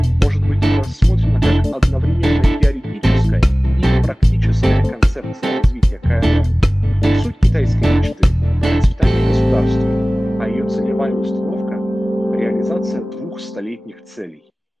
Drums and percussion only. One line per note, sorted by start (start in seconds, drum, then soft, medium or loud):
0.03 closed hi-hat medium
0.22 kick loud
0.22 cross-stick loud
0.22 closed hi-hat medium
0.63 closed hi-hat medium
0.83 closed hi-hat medium
1.02 kick medium
1.02 closed hi-hat medium
1.42 closed hi-hat medium
1.64 closed hi-hat medium
1.83 kick loud
1.83 cross-stick loud
1.83 closed hi-hat loud
2.23 closed hi-hat medium
2.44 kick medium
2.44 closed hi-hat soft
2.63 kick loud
2.63 closed hi-hat medium
3.03 closed hi-hat medium
3.24 closed hi-hat soft
3.43 kick loud
3.43 cross-stick loud
3.43 closed hi-hat loud
3.83 closed hi-hat medium
4.03 closed hi-hat medium
4.23 kick loud
4.23 closed hi-hat medium
4.63 closed hi-hat medium
4.85 closed hi-hat soft
5.03 kick loud
5.03 cross-stick loud
5.03 closed hi-hat medium
5.43 closed hi-hat medium
5.64 kick medium
5.64 closed hi-hat soft
5.83 kick loud
5.83 closed hi-hat medium
6.23 closed hi-hat medium
6.44 closed hi-hat soft
6.63 kick loud
6.63 cross-stick loud
6.63 closed hi-hat medium
7.03 closed hi-hat medium
7.24 closed hi-hat medium
7.43 kick loud
7.43 closed hi-hat medium
7.83 closed hi-hat medium
8.05 closed hi-hat soft
8.23 kick loud
8.23 cross-stick loud
8.23 closed hi-hat medium
8.63 closed hi-hat medium
8.83 kick medium
8.83 closed hi-hat soft
9.03 kick loud
9.03 floor tom medium
9.03 open hi-hat medium